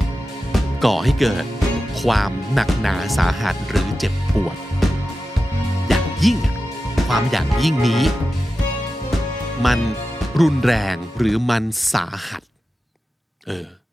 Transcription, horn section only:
7.11 F3 G#3 C#4 G#4
7.50 F3 G#3 C#4 G#4
7.77 F3 G#3 C#4 G#4
7.92 F3 G#3 C#4 G#4
8.58 A#3 C#4 G#4 C#5

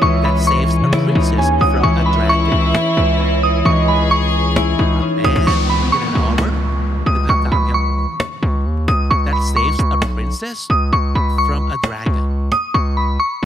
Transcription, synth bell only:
0.02 C#6
0.25 B5
0.47 C#6
1.61 D#6
1.83 C#6
2.06 B5
2.29 C#6
3.43 D#6
3.66 C#6
3.88 B5
4.11 C#6
5.25 D#6
5.47 C#6
5.70 B5
5.92 C#6
7.07 D#6
7.30 C#6
7.52 B5
7.74 C#6
8.88 D#6
9.11 C#6
9.33 B5
9.56 C#6
10.71 D#6
10.93 C#6
11.15 B5
11.38 C#6
12.52 D#6
12.74 C#6
12.97 B5
13.20 C#6

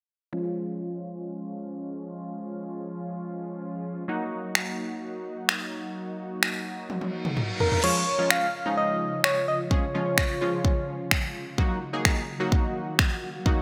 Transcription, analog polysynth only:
0.33 F3 G#3 C#4 F4
4.08 F#3 A#3 D#4 F#4
7.83 F3 G#3 C#4 F4
8.18 F3 G#3 C#4 F4
8.66 F3 G#3 C#4 D#4
9.71 F3 G#3 C#4 G#4
9.94 F3 G#3 C#4 F4
10.41 F3 G#3 C#4 F4
11.58 F#3 A#3 D#4 F#4
11.93 F#3 A#3 D#4 G#4
12.40 F#3 A#3 D#4 F#4
13.46 F#3 A#3 D#4 F#4

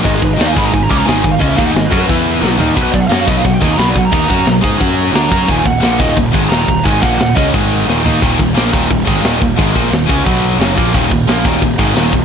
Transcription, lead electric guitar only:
0.05 D#5
0.15 G#4
0.25 B4
0.34 D#5
0.42 D5
0.47 F5
0.53 G#5
0.58 B5
0.66 A#5
0.73 G#5
0.82 A#5
0.91 D6
0.99 A#5
1.06 G#5
1.31 F5
1.40 D#5
1.49 E5
1.56 F5
1.66 F#5
1.73 G#5
1.79 D#5
1.85 B4
1.92 G#4
2.01 B4
2.83 B4
2.92 D5
3.00 F#5
3.08 F5
3.14 F#5
3.21 F5
3.27 D#5
3.37 F5
3.46 F#5
3.55 G5
3.63 G#5
3.73 A#5
3.79 B5
3.89 D5
3.97 F#5
4.05 A#5
5.15 A#5
5.50 G#5
5.67 F#5
5.81 F#5
5.98 D#5
6.50 A#5
6.84 G#5
7.02 F#5
7.18 F#5
7.36 D#5

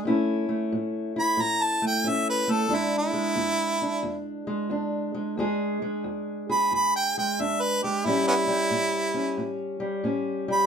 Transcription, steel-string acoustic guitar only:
0.05 A2 A3 C#4 E4
0.49 A3
0.72 A2
1.16 E4
1.37 A2
1.82 A3
2.04 A2 C#4
2.48 A3
2.69 E2 G#3 D4
3.13 G#3
3.36 E2
3.82 D4
4.03 E2
4.47 G#3
4.70 E2 D4
5.14 G#3
5.37 E2 G#3 D4 G#4
5.82 G#3
6.04 E2
6.49 G#4
6.72 E2
7.18 G#3
7.39 E2 D4
7.84 G#3
8.05 A2 G3 C#4
8.47 G3
8.71 A2
9.14 C#4
9.37 A2
9.80 G3
10.04 A2 C#4
10.48 G3

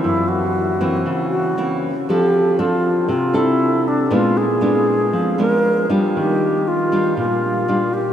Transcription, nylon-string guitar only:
Already playing: E3 A#3 C4
0.04 F#2
0.81 E3 A#3 C4
1.06 C#3
1.58 E3 A#3 C4
2.09 F3 C4 D4 A4
2.59 C4 D4 A4
3.09 C3
3.33 C4 D4 A4
4.11 A#2 G#3 B3 D4
4.61 G#3 B3 D4
5.13 F3
5.38 G#3 B3 D4
5.89 G3 D4 F4
6.16 D#3
6.92 G3 D4 F4
7.17 A#2
7.68 G3 D4 F4

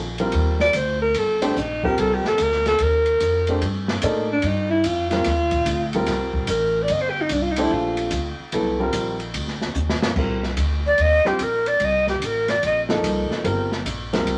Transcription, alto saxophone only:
0.61 D5
0.76 C5
1.02 A#4
1.19 A4
1.44 C4
1.58 D#4
1.85 G4
2.00 A4
2.14 G4
2.28 A4
2.42 A#4
2.68 A4
2.83 A#4
4.32 D4
4.46 D#4
4.70 E4
4.87 F4
5.10 F4
6.50 A#4
6.83 D5
6.91 D#5
7.01 C5
7.10 G4
7.21 D#4
7.32 D4
7.42 F4
7.51 D#4
7.62 E4
7.73 F4

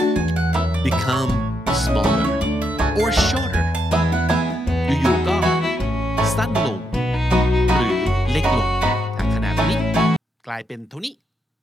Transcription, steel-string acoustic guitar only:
0.00 D4 F#4
0.16 E2
0.54 F#2
0.92 G#2
1.29 A2
1.67 E3 A3 C#4 E4
1.87 C#4 E4
2.03 E3 A3 C#4 E4
2.24 C#4 E4
2.42 D3
2.79 G#2
3.17 F#2
3.54 E2
3.91 E3 G#3 B3 E4
4.12 B3 E4
4.29 E3 G#3 B3 E4
4.50 B3 E4
4.67 E2
5.05 E3 G#3 B3 F#4
5.25 B3 F#4
5.43 E3 G#3 B3 F#4
5.63 B3 F#4
5.80 A2
6.18 G#2
6.56 A2
6.94 B2
7.31 F#3 B3 D#4 F#4
7.68 F#3 B3 D#4 F#4
7.89 D#4 F#4
8.06 F#2
8.44 C#3
8.82 G#2
9.19 A2
9.57 E3 A3 C#4 E4
9.78 C#4 E4
9.94 E3 A3 C#4 E4

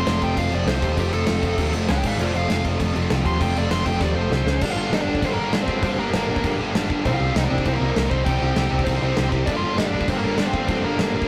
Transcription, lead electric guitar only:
Already playing: C6
0.23 G5
0.38 F5
0.55 D5
0.68 C5
0.84 C5
0.97 G4
1.14 A4
1.90 A#4 G5
2.06 D5 F5
2.20 F4 D5
2.35 F5
3.26 C6
3.42 G5
3.58 D5
3.71 C6
3.85 G5
4.00 D5
4.15 C5
4.62 D4 D5
4.70 F4 F5
4.93 D#4 D#5
5.01 D4 D5
5.24 C4 C5
5.32 A#3 A#4
5.53 D4 D5
5.61 C4 C5
5.83 C4 C5
5.99 A#3 A#4
7.06 C4 C5
7.12 F4 F5
7.37 D#4 D#5
7.45 D4 D5
7.68 C4 C5
7.73 A#3 A#4
8.11 C4 C5
8.24 G4 G5
8.84 C4 C5
9.46 D4 D5
9.53 F4 F5
9.78 D#4 D#5
9.85 D4 D5
10.10 C4 C5
10.16 A#3 A#4
10.38 D4 D5
10.45 C4 C5
10.68 C4 C5
10.83 A#3 A#4

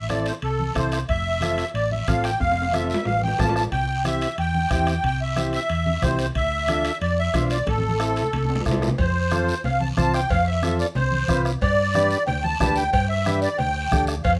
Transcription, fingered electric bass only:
Already playing: A1
0.43 C2
0.76 C2
1.09 F1
1.74 A1
2.08 A1
2.41 F1
3.06 A1
3.40 A1
3.72 C2
4.38 E2
4.71 E2
5.03 C2
5.70 E2
6.03 C2
6.35 D2
7.01 F2
7.34 B1
7.67 A1
8.34 C2
8.66 C2
8.99 F2
9.64 C2
9.97 C2
10.30 F2
10.96 C2
11.29 C2
11.62 G2
12.27 D2
12.61 D2
12.93 G2
13.59 D2
13.92 D2
14.25 F2

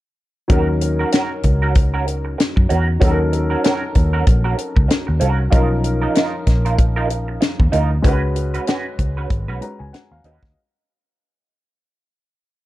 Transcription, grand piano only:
0.48 F#3 C#4 D#4
0.52 A#4
3.00 F#3 C#4 D#4
3.05 A4
3.11 A#4
5.50 F3 C#4 D#4
5.55 A#4
8.02 G#3 C#4 F#4
8.08 B4
9.61 G#3 C#4 F#4 B4 A#5
9.79 G#5
9.93 F#5
10.12 F5
10.25 D#5

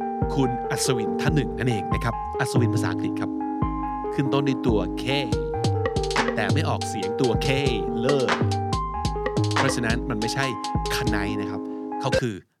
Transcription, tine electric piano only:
Already playing: A#3 G4 A4
0.01 G5
0.22 A#4
0.43 G5
0.64 A4
0.86 G4
1.07 A#3
1.71 G5
1.92 C6
2.13 G#5
2.35 G#4
2.56 D#4
2.77 C4
3.41 G#5
3.62 C6
3.83 G#5
4.04 G#4
4.26 D#4
4.47 C4
5.11 G#5
5.33 A#4
5.54 G5
5.75 A4
5.96 G4
6.18 A#3
6.81 G5
7.03 A#4
7.24 G5
7.45 A4
7.66 G4
7.88 A#3
8.52 G5
8.72 C6
8.94 G#5
9.15 G#4
9.36 D#4
9.58 C4
10.22 G#5
10.43 C6
10.64 G#5
10.85 G#4
11.07 D#4
11.28 C4
11.92 G#5
12.14 A#4

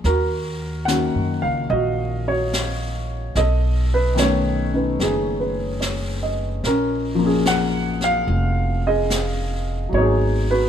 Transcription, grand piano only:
0.05 F#4 A#4
0.85 D#3 A#3 C#4 F#4 F#5
1.42 F5
1.70 F#4 D#5
2.28 F#4 C#5
3.37 A4 D#5
3.94 B4
4.15 D#3 B3 C#4
4.19 A3 C#5
4.72 C#4 D#4
4.76 B4
5.02 D#4 G#4
5.40 B4
5.81 C#5
6.23 D#5
6.66 C#4 A#4
7.15 F3
7.19 A#3
7.23 C#4 G#4
7.47 F#5
8.04 F5
8.87 G#4 D#5
9.89 F#3
9.93 B3 D#4 F#4 C#5
10.01 G#4
10.51 F#4 B4

